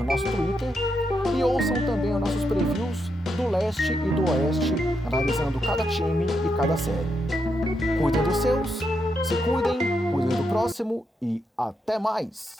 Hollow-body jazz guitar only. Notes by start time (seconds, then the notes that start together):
1.60 G#3 C4 D4
2.61 G#3 C4 D4
4.11 D#3 A#3 C4 G4
4.62 D#3 A#3 C4 G4
6.63 E3 D4 G#4 C#5
8.14 A3 C#4 G#4 B4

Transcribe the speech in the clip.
no nosso Twitter. E ouçam também os nossos previews do leste e do oeste, analisando cada time e cada série. Cuidem dos seus, se cuidem, cuidem do próximo e até mais!